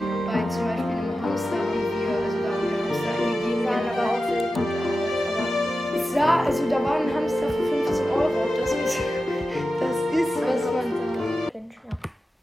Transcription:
Already playing: felt piano D#2 D#4 A#4, cello G3, violin section G4, viola C5
0.12 felt piano A#4
0.32 felt piano F2, cello F3, violin section F4, viola A#4
0.55 felt piano A#4
0.78 felt piano C4
1.02 felt piano A#4
1.21 felt piano G2, cello F3, viola G4, violin section A#4
1.51 felt piano F4
1.79 felt piano A#4
2.08 felt piano A#3
2.36 felt piano A#4
2.48 violin section D5
2.63 felt piano F4
2.90 felt piano D3, viola A#4
3.19 felt piano F4
3.31 viola A4
3.46 felt piano A#4
3.72 felt piano A#3, viola G4, violin section D#5
3.93 violin section G5
4.01 felt piano A#4
4.14 violin section F5
4.28 felt piano F4
4.55 felt piano F2, cello F3, viola G4, violin section D5
4.85 felt piano F4
5.11 felt piano C5
5.39 felt piano A#3, viola F4
5.66 felt piano C5
5.93 felt piano F4
6.21 felt piano C3, viola A4, violin section C5
6.48 felt piano F4
6.76 felt piano C5
7.04 felt piano A#3
7.32 felt piano C5
7.46 violin section A#4
7.60 felt piano F4
7.69 violin section D5
7.87 felt piano G2, cello F3, violin section C5
8.15 felt piano F4
8.43 felt piano A#4
8.71 felt piano D4, viola G4
8.98 felt piano A#4
9.28 felt piano F4
9.54 felt piano D3, violin section A#4, viola A#4
9.81 felt piano F4
10.09 felt piano A#4
10.35 felt piano D4, viola A4
10.63 felt piano A#4
10.78 viola G4
10.92 felt piano F4
11.19 felt piano A2, cello D#3, viola F4, violin section D5

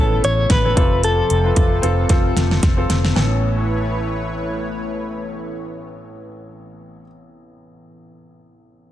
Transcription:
Already playing: fingered electric bass A1, upright piano A2 E3 B3 C#4 E4 A4, analog synth pad C#3 A3 B3, clean electric guitar A4
0.24 fingered electric bass A1, clean electric guitar C#5, closed hi-hat
0.50 fingered electric bass A1, clean electric guitar B4, kick, snare, closed hi-hat
0.64 upright piano B3 C#4 A4
0.75 fingered electric bass F1, upright piano C3 C4 F4 A4, analog synth pad F3 C4 F4 A4, kick, closed hi-hat
1.03 clean electric guitar A4, closed hi-hat
1.30 fingered electric bass F1, closed hi-hat
1.44 upright piano C4 F4 B4
1.56 fingered electric bass F1, kick, closed hi-hat
1.82 fingered electric bass F1, upright piano C4 F4 A4, closed hi-hat
2.09 fingered electric bass F1, upright piano C4 F4 A4, kick, snare, closed hi-hat
2.36 fingered electric bass F1, snare, closed hi-hat
2.51 snare
2.63 fingered electric bass F1, kick, snare, closed hi-hat
2.77 upright piano C4 F4 A4
2.90 fingered electric bass F1, snare, closed hi-hat
3.05 snare
3.13 upright piano A1 B3 C#4, fingered electric bass A1, analog synth pad A3 E4 B4 C#5, snare
3.19 upright piano A4

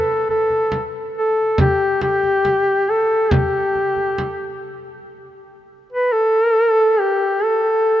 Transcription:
Already playing: duduk A4
0.29 duduk A4, frame drum
0.50 frame drum
0.72 frame drum
1.17 duduk A4
1.58 duduk G4, frame drum
2.01 duduk G4, frame drum
2.23 frame drum
2.45 frame drum
2.90 duduk A4
3.31 duduk G4, frame drum
3.75 frame drum
3.96 frame drum
4.18 frame drum
5.92 duduk B4
6.13 duduk A4
7.00 duduk G4
7.43 duduk A4

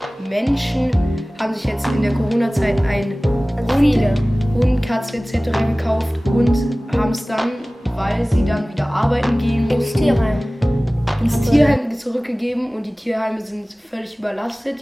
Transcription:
0.00 clap, closed hi-hat
0.26 closed hi-hat
0.47 slap bass A#1, closed hi-hat
0.72 closed hi-hat
0.93 slap bass D#2, fm electric piano D#3 G3 C#4 F4, kick, closed hi-hat
1.18 closed hi-hat
1.39 closed hi-hat
1.64 slap bass C#2, closed hi-hat
1.85 fm electric piano C#3 A#3 C4 G#4, clap, closed hi-hat
2.10 closed hi-hat
2.31 closed hi-hat
2.56 slap bass A#1, fm electric piano C#3 A#3 C4 G4, kick, closed hi-hat
2.77 slap bass A#1, kick, closed hi-hat
3.02 closed hi-hat
3.23 slap bass A#1, fm electric piano C#3 A#3 C4 G#4, kick, closed hi-hat
3.49 closed hi-hat
3.70 slap bass G#1, clap, closed hi-hat
3.94 fm electric piano C3 G#3 A#3 F4, closed hi-hat
4.16 closed hi-hat
4.41 closed hi-hat
4.62 slap bass G#1, kick, closed hi-hat
4.87 closed hi-hat
5.09 closed hi-hat
5.33 slap bass D#2, closed hi-hat
5.54 fm electric piano C3 G#3 A#3 G4, clap, closed hi-hat
5.80 closed hi-hat
6.01 closed hi-hat
6.25 slap bass C2, fm electric piano C3 G#3 A#3 G4, closed hi-hat
6.46 fm electric piano C#3 A#3 C4 G#4, kick, closed hi-hat
6.72 closed hi-hat
6.92 fm electric piano C#3 A#3 C4 A#4, kick, closed hi-hat
7.18 closed hi-hat
7.39 clap, closed hi-hat
7.64 closed hi-hat
7.86 slap bass A#1, closed hi-hat
8.11 closed hi-hat
8.31 slap bass D#2, fm electric piano D#3 G3 C#4 F4, kick, closed hi-hat, high conga
8.57 closed hi-hat
8.78 closed hi-hat, high conga
9.03 slap bass C#2, closed hi-hat, high conga
9.23 fm electric piano C#3 A#3 C4 G#4, clap, closed hi-hat, high conga
9.49 closed hi-hat
9.70 closed hi-hat, high conga
9.94 slap bass A#1, fm electric piano C#3 A#3 C4 G4, kick, closed hi-hat, high conga
10.16 slap bass A#1, kick, closed hi-hat, high conga
10.41 closed hi-hat
10.61 slap bass A#1, fm electric piano C#3 A#3 C4 G#4, kick, closed hi-hat, high conga
10.87 closed hi-hat, high conga
11.09 slap bass G#1, clap, closed hi-hat, high conga
11.32 fm electric piano C3 G#3 A#3 F4, closed hi-hat
11.55 closed hi-hat, high conga

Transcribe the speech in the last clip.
Menschen haben sich jetzt in der Corona-Zeit ein Also Hund, viele. Hund, Katze etc. gekauft und haben es dann, weil sie dann wieder arbeiten gehen mussten, Ins Tierheim. ins Tierheim zurückgegeben und die Tierheime sind völlig überlastet.